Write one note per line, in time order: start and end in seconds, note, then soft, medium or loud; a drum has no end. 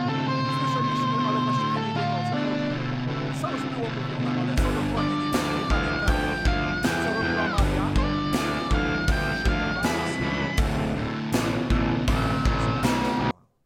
0.05 0.40 D2 medium
0.05 0.40 C3 medium
0.05 0.31 D3 medium
0.05 0.31 E4 medium
0.05 0.30 F#4 medium
0.05 0.30 A4 medium
0.05 0.26 A4 medium
0.05 0.30 C5 loud
0.28 1.73 C5 loud
0.44 0.78 D2 medium
0.44 0.78 C3 medium
0.44 0.68 D3 medium
0.44 0.68 E4 medium
0.44 0.68 F#4 medium
0.44 0.68 A4 medium
0.44 0.68 D5 medium
0.80 1.15 D2 medium
0.80 1.15 B2 medium
0.80 1.05 D3 medium
0.80 1.05 E4 medium
0.80 1.05 F#4 medium
0.80 1.05 A4 medium
0.80 1.05 C5 medium
1.18 1.53 D2 medium
1.18 1.53 B2 medium
1.18 1.43 D3 medium
1.18 1.43 E4 medium
1.18 1.44 F#4 medium
1.18 1.43 A4 medium
1.18 1.43 C5 medium
1.56 1.90 D2 medium
1.56 1.91 A2 medium
1.56 1.81 D3 medium
1.56 1.81 E4 medium
1.56 1.80 F#4 medium
1.56 1.80 A4 medium
1.56 1.81 C5 medium
1.77 1.94 A4 medium
1.94 2.28 D2 medium
1.94 2.28 A2 medium
1.94 2.19 D3 medium
1.94 2.19 E4 medium
1.94 2.32 F4 medium
1.94 2.19 F#4 medium
1.94 2.19 A4 medium
1.94 2.19 D5 medium
2.31 2.65 D2 medium
2.31 2.66 B2 medium
2.31 2.56 D3 medium
2.31 2.69 D4 medium
2.31 2.56 E4 medium
2.31 2.56 F#4 medium
2.31 2.56 A4 medium
2.31 2.56 C5 medium
2.69 3.04 D2 medium
2.69 3.04 B2 medium
2.69 2.94 D3 medium
2.69 2.94 E4 medium
2.69 2.94 F#4 medium
2.69 2.93 A4 medium
2.69 2.94 C5 medium
3.06 3.41 D2 medium
3.06 3.41 C3 medium
3.06 3.31 D3 loud
3.06 3.31 E4 loud
3.06 3.31 F#4 loud
3.06 3.31 A4 medium
3.06 3.31 B4 loud
3.44 3.78 D2 medium
3.44 3.79 C3 medium
3.44 3.68 D3 medium
3.44 3.68 E4 medium
3.44 3.69 F#4 medium
3.44 3.69 A4 medium
3.44 3.69 C5 loud
3.82 4.16 D2 medium
3.82 4.16 B2 medium
3.82 4.06 D3 medium
3.82 4.07 E4 medium
3.82 4.06 F#4 medium
3.82 4.07 A4 medium
3.82 4.07 C5 medium
3.82 4.00 A5 medium
4.00 4.53 E5 medium
4.19 4.53 D2 medium
4.19 4.53 B2 medium
4.19 4.44 D3 medium
4.19 4.44 E4 medium
4.19 4.44 F#4 medium
4.19 4.44 A4 medium
4.19 4.44 C5 medium
4.56 5.05 G1 medium
4.56 4.91 G2 medium
4.56 4.91 D3 medium
4.56 4.82 D4 loud
4.56 4.82 F4 medium
4.56 4.82 A4 medium
4.56 4.82 B4 loud
4.56 kick medium
4.56 open hi-hat medium
4.94 5.28 G2 medium
4.94 5.29 D3 medium
4.94 5.20 D4 medium
4.94 5.20 F4 medium
4.94 5.20 A4 medium
4.94 5.69 D5 medium
4.94 5.20 D5 medium
5.32 5.57 D2 medium
5.32 5.66 G2 medium
5.32 5.67 E3 medium
5.32 5.57 D4 medium
5.32 5.58 F4 medium
5.32 5.58 A4 medium
5.32 5.58 B4 medium
5.32 snare loud
5.32 open hi-hat medium
5.70 5.94 D2 medium
5.70 6.04 G2 medium
5.70 6.04 E3 medium
5.70 5.95 D4 medium
5.70 5.95 F4 medium
5.70 5.95 A4 medium
5.70 5.95 B4 medium
5.70 6.07 F5 medium
5.70 kick medium
6.07 6.32 D2 medium
6.07 6.41 G2 medium
6.07 6.42 F3 medium
6.07 6.31 D4 medium
6.07 6.32 F4 medium
6.07 6.31 A4 medium
6.07 6.32 B4 loud
6.07 6.45 G5 medium
6.07 kick loud
6.07 open hi-hat medium
6.44 6.69 D2 medium
6.44 6.79 G2 medium
6.44 6.79 F3 medium
6.44 6.69 D4 medium
6.44 6.69 F4 medium
6.44 6.69 A4 medium
6.44 6.69 B4 medium
6.44 kick medium
6.48 6.83 F5 medium
6.83 7.07 E2 medium
6.83 7.17 G2 medium
6.83 7.17 E3 medium
6.83 7.07 D4 medium
6.83 7.07 F4 medium
6.83 7.07 A4 medium
6.83 7.08 B4 medium
6.83 7.57 G5 medium
6.83 snare loud
6.83 open hi-hat soft
7.21 7.44 E2 medium
7.21 7.54 G2 medium
7.21 7.55 E3 medium
7.21 7.45 D4 medium
7.21 7.45 F4 medium
7.21 7.45 A4 medium
7.21 7.45 B4 medium
7.58 8.06 G1 medium
7.58 7.92 G2 medium
7.58 7.92 D3 medium
7.58 7.83 D4 medium
7.58 7.83 F4 medium
7.58 7.82 A4 medium
7.58 7.82 B4 loud
7.58 kick loud
7.58 open hi-hat medium
7.95 8.30 G2 medium
7.95 8.30 D3 medium
7.95 8.19 D4 medium
7.95 8.19 F4 medium
7.95 8.20 A4 medium
7.95 8.20 B4 medium
7.95 8.70 D5 medium
7.95 kick medium
8.31 8.57 D2 medium
8.31 8.67 G2 medium
8.31 8.67 E3 medium
8.31 8.57 D4 medium
8.31 8.57 F4 medium
8.31 8.56 A4 medium
8.31 8.57 B4 medium
8.31 snare loud
8.31 open hi-hat medium
8.69 8.95 D2 medium
8.69 9.04 G2 medium
8.69 9.04 E3 medium
8.69 8.94 D4 medium
8.69 8.95 F4 medium
8.69 8.94 A4 medium
8.69 8.94 B4 medium
8.69 kick medium
8.74 9.09 F5 medium
9.07 9.32 D2 loud
9.07 9.42 G2 medium
9.07 9.42 F3 medium
9.07 9.32 D4 medium
9.07 9.32 F4 medium
9.07 9.33 A4 medium
9.07 9.32 B4 loud
9.07 kick loud
9.07 open hi-hat medium
9.12 9.47 G5 loud
9.44 9.69 D2 medium
9.44 9.80 G2 medium
9.44 9.80 F3 medium
9.44 9.69 D4 medium
9.44 9.69 F4 medium
9.44 9.69 A4 medium
9.44 9.69 D5 medium
9.44 kick medium
9.49 9.84 F5 medium
9.82 10.07 E2 medium
9.82 10.17 G2 medium
9.82 10.17 E3 medium
9.82 10.07 D4 medium
9.82 10.08 F4 medium
9.82 10.08 A4 medium
9.82 10.08 B4 medium
9.82 10.57 B5 medium
9.82 snare loud
9.82 open hi-hat soft
10.20 10.44 C#2 medium
10.20 10.55 G2 medium
10.20 10.55 E3 medium
10.20 10.45 D4 medium
10.20 10.45 F4 medium
10.20 10.45 A4 medium
10.20 10.46 B4 medium
10.58 11.06 D1 medium
10.58 10.92 D2 medium
10.58 10.92 A2 medium
10.58 10.83 E4 medium
10.58 10.83 F#4 medium
10.58 10.83 A4 medium
10.58 10.83 C5 loud
10.58 kick loud
10.58 open hi-hat medium
10.96 11.30 D2 medium
10.96 11.30 A2 medium
10.96 11.20 E4 medium
10.96 11.20 F#4 medium
10.96 11.20 A4 medium
10.96 11.20 C5 medium
11.32 11.56 A1 medium
11.32 11.67 D2 medium
11.32 11.67 B2 medium
11.32 11.57 E4 medium
11.32 11.57 F#4 medium
11.32 11.57 A4 medium
11.32 11.57 C5 medium
11.32 snare loud
11.32 open hi-hat medium
11.70 11.94 A1 medium
11.70 12.04 D2 medium
11.70 12.05 B2 medium
11.70 11.95 E4 medium
11.70 11.95 F#4 medium
11.70 11.95 A4 medium
11.70 11.95 C5 loud
11.70 kick medium
12.07 12.32 A1 medium
12.07 12.42 D2 medium
12.07 12.42 C3 medium
12.07 12.32 E4 loud
12.07 12.32 F#4 medium
12.07 12.32 A4 medium
12.07 12.32 D5 loud
12.07 12.46 D5 medium
12.07 12.45 F5 medium
12.07 kick loud
12.07 open hi-hat soft
12.45 12.69 A1 loud
12.45 12.79 D2 medium
12.45 12.80 C3 medium
12.45 12.70 E4 medium
12.45 12.70 F#4 medium
12.45 12.70 A4 medium
12.45 12.70 C5 medium
12.45 12.81 D5 medium
12.45 12.83 F5 medium
12.45 kick medium
12.83 13.07 B1 medium
12.83 13.17 D2 medium
12.83 13.17 B2 medium
12.83 13.08 E4 medium
12.83 13.18 F#4 medium
12.83 13.08 F#4 soft
12.83 13.08 A4 medium
12.83 13.08 C5 medium
12.83 13.20 D5 medium
12.83 snare loud
12.83 open hi-hat medium
13.03 snare soft
13.20 13.31 B1 medium
13.20 13.31 D2 medium
13.20 13.31 B2 medium
13.20 13.31 E4 medium
13.20 13.31 F#4 medium
13.20 13.31 A4 medium
13.20 13.31 B4 medium
13.20 13.31 D5 medium